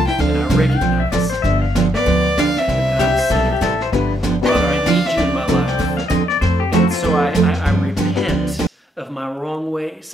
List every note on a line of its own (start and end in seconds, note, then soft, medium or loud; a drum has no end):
0.07 0.19 E4 medium
0.07 0.21 G5 medium
0.07 snare soft
0.18 0.44 D2 medium
0.18 0.39 D3 medium
0.18 0.39 F3 medium
0.18 0.39 C4 medium
0.18 0.81 D4 medium
0.18 0.39 D4 medium
0.18 0.40 A4 medium
0.18 0.82 F5 medium
0.18 brush sweep medium
0.18 kick soft
0.18 snare soft
0.49 0.76 C2 medium
0.49 0.61 D3 medium
0.49 0.61 F3 medium
0.49 0.61 C4 medium
0.49 0.62 D4 medium
0.49 0.62 A4 medium
0.49 kick soft
0.49 snare medium
0.49 hi-hat pedal medium
0.70 1.00 G5 medium
0.81 1.07 B1 medium
0.81 1.01 D3 medium
0.81 1.01 F3 medium
0.81 1.01 C4 medium
0.81 1.02 D4 medium
0.81 1.02 A4 medium
0.81 brush sweep soft
0.81 kick soft
0.81 snare soft
1.00 1.11 E5 medium
1.12 1.39 A1 medium
1.12 1.23 D3 medium
1.12 1.23 F3 medium
1.12 1.24 C4 medium
1.12 1.24 D4 medium
1.12 1.24 A4 medium
1.12 1.29 D5 medium
1.12 kick soft
1.12 snare medium
1.12 hi-hat pedal medium
1.30 1.42 C5 medium
1.30 snare soft
1.42 1.93 G1 medium
1.42 1.64 D3 medium
1.42 1.64 F3 medium
1.42 1.64 B3 medium
1.42 1.65 D4 medium
1.42 1.65 G4 medium
1.42 1.61 E5 medium
1.42 brush sweep soft
1.42 kick soft
1.42 snare soft
1.62 1.83 F5 medium
1.75 1.86 D3 medium
1.75 1.86 F3 medium
1.75 1.86 B3 medium
1.75 1.86 D4 medium
1.75 1.87 G4 medium
1.75 kick soft
1.75 snare medium
1.75 hi-hat pedal medium
1.94 2.34 B3 medium
1.94 2.40 D5 loud
1.94 snare soft
2.06 2.56 D2 medium
2.06 2.26 D3 medium
2.06 2.26 F3 medium
2.06 2.26 B3 medium
2.06 2.26 D4 medium
2.06 2.27 G4 medium
2.06 brush sweep soft
2.06 kick soft
2.06 snare soft
2.37 2.49 D3 medium
2.37 2.49 F3 medium
2.37 2.49 B3 medium
2.37 2.59 D4 medium
2.37 2.49 D4 medium
2.37 2.49 G4 medium
2.37 2.60 F5 loud
2.37 kick soft
2.37 snare medium
2.37 hi-hat pedal medium
2.56 3.82 C4 medium
2.56 3.82 E5 medium
2.56 snare soft
2.68 3.18 C2 medium
2.68 2.89 C3 soft
2.68 2.89 G3 soft
2.68 2.89 B3 medium
2.68 2.89 E4 medium
2.68 2.89 G4 medium
2.68 brush sweep medium
2.68 kick soft
2.68 snare soft
2.99 3.10 C3 medium
2.99 3.11 G3 medium
2.99 3.11 B3 medium
2.99 3.11 E4 medium
2.99 3.18 G4 medium
2.99 3.11 G4 medium
2.99 kick soft
2.99 snare medium
2.99 hi-hat pedal medium
3.19 3.30 C5 medium
3.30 3.57 B1 medium
3.30 3.50 C3 medium
3.30 3.50 G3 medium
3.30 3.51 B3 medium
3.30 3.51 E4 medium
3.30 3.51 G4 medium
3.30 3.49 A4 medium
3.30 brush sweep soft
3.30 kick soft
3.30 snare soft
3.52 3.63 G4 medium
3.61 3.88 A1 medium
3.61 3.72 C3 medium
3.61 3.73 G3 medium
3.61 3.73 B3 medium
3.61 3.73 E4 medium
3.61 3.73 G4 medium
3.61 3.80 A4 medium
3.61 kick soft
3.61 snare medium
3.61 hi-hat pedal medium
3.81 3.93 C5 medium
3.81 snare soft
3.92 4.42 G1 medium
3.92 4.13 D3 medium
3.92 4.13 F3 soft
3.92 4.10 B3 medium
3.92 4.14 B3 medium
3.92 4.10 D4 medium
3.92 4.14 D4 medium
3.92 4.10 F4 medium
3.92 4.10 G4 medium
3.92 4.14 G4 medium
3.92 4.11 B4 medium
3.92 4.10 B4 medium
3.92 brush sweep soft
3.92 kick soft
3.92 snare soft
4.23 4.35 D3 medium
4.23 4.35 F3 medium
4.23 4.35 B3 medium
4.23 4.35 D4 medium
4.23 4.35 G4 medium
4.23 kick soft
4.23 snare medium
4.23 hi-hat pedal medium
4.42 4.53 B3 medium
4.42 4.86 B3 medium
4.42 4.53 D4 medium
4.42 4.54 F4 medium
4.42 4.54 G4 medium
4.42 4.54 D5 medium
4.42 4.89 D5 medium
4.42 snare soft
4.55 5.05 D2 medium
4.55 4.75 D3 medium
4.55 4.75 F3 medium
4.55 4.75 B3 medium
4.55 4.75 D4 medium
4.55 4.76 G4 medium
4.55 brush sweep soft
4.55 kick soft
4.55 snare soft
4.86 4.97 D3 medium
4.86 4.97 F3 medium
4.86 4.97 B3 medium
4.86 5.05 D4 medium
4.86 4.97 D4 medium
4.86 4.98 G4 medium
4.86 5.08 F5 medium
4.86 kick soft
4.86 snare medium
4.86 hi-hat pedal medium
5.05 5.18 C4 medium
5.05 5.19 E5 loud
5.05 snare soft
5.17 5.42 D2 medium
5.17 5.38 D3 medium
5.17 5.38 F3 medium
5.17 5.80 A3 medium
5.17 5.38 C4 medium
5.17 5.38 D4 medium
5.17 5.38 A4 medium
5.17 5.79 D5 medium
5.17 brush sweep medium
5.17 kick soft
5.17 snare soft
5.47 5.75 C2 medium
5.47 5.59 D3 medium
5.47 5.59 F3 medium
5.47 5.94 C4 medium
5.47 5.59 C4 medium
5.47 5.94 D4 soft
5.47 5.60 D4 medium
5.47 5.95 F4 medium
5.47 5.95 A4 medium
5.47 5.60 A4 medium
5.47 5.95 C5 medium
5.47 kick soft
5.47 snare medium
5.47 hi-hat pedal medium
5.68 5.97 G5 medium
5.68 snare soft
5.79 6.06 D2 medium
5.79 5.99 D3 medium
5.79 5.99 F3 medium
5.79 6.00 C4 medium
5.79 6.00 D4 medium
5.79 6.00 A4 medium
5.79 brush sweep soft
5.79 kick soft
5.79 snare soft
5.97 6.08 F5 medium
5.97 snare medium
6.08 6.37 E2 medium
6.08 6.21 D3 medium
6.08 6.21 F3 medium
6.08 6.21 C4 medium
6.08 6.22 D4 medium
6.08 6.21 A4 medium
6.08 6.28 D#5 medium
6.08 kick soft
6.08 snare medium
6.08 hi-hat pedal medium
6.28 6.41 D5 medium
6.28 snare soft
6.41 6.91 F2 medium
6.41 6.62 F3 soft
6.41 6.62 A3 medium
6.41 6.62 C4 soft
6.41 6.62 E4 medium
6.41 6.62 A4 medium
6.41 6.60 C5 medium
6.41 brush sweep medium
6.41 kick soft
6.41 snare soft
6.60 6.72 G4 medium
6.72 6.84 F3 medium
6.72 6.84 A3 medium
6.72 7.19 C4 medium
6.72 6.84 C4 medium
6.72 6.84 E4 medium
6.72 7.20 E4 medium
6.72 7.20 F4 medium
6.72 6.90 F#4 medium
6.72 6.84 A4 medium
6.72 7.20 A4 medium
6.72 7.20 C5 medium
6.72 kick soft
6.72 snare medium
6.72 hi-hat pedal medium
6.91 7.01 F4 medium
6.91 snare soft
7.03 7.30 E2 medium
7.03 7.24 F3 medium
7.03 7.24 A3 medium
7.03 7.24 C4 medium
7.03 7.25 E4 medium
7.03 7.33 F4 medium
7.03 7.24 A4 medium
7.03 brush sweep soft
7.03 kick soft
7.03 snare soft
7.34 7.61 F2 medium
7.34 7.46 F3 medium
7.34 7.46 A3 medium
7.34 7.47 C4 medium
7.34 7.47 E4 medium
7.34 7.47 A4 medium
7.34 kick soft
7.34 snare medium
7.34 hi-hat pedal medium
7.54 snare soft
7.65 8.16 G2 medium
7.65 7.86 D3 medium
7.65 7.86 F3 medium
7.65 7.86 B3 medium
7.65 7.86 D4 medium
7.65 7.87 G4 medium
7.65 brush sweep soft
7.65 kick soft
7.65 snare soft
7.97 8.08 D3 medium
7.97 8.09 F3 medium
7.97 8.09 B3 medium
7.97 8.09 D4 medium
7.97 8.09 G4 medium
7.97 kick soft
7.97 snare medium
7.97 hi-hat pedal medium
8.15 8.27 B3 medium
8.15 8.27 D4 medium
8.15 8.27 F4 medium
8.15 8.27 G4 medium
8.15 8.27 B4 medium
8.15 snare soft
8.28 8.67 D2 medium
8.28 8.49 D3 medium
8.28 8.49 F3 medium
8.28 8.49 B3 medium
8.28 8.49 D4 medium
8.28 8.49 G4 medium
8.28 brush sweep soft
8.28 kick soft
8.28 snare soft
8.59 8.67 D3 medium
8.59 8.67 F3 medium
8.59 8.67 B3 medium
8.59 8.67 D4 medium
8.59 8.67 G4 medium
8.59 kick soft
8.59 snare medium
8.59 hi-hat pedal medium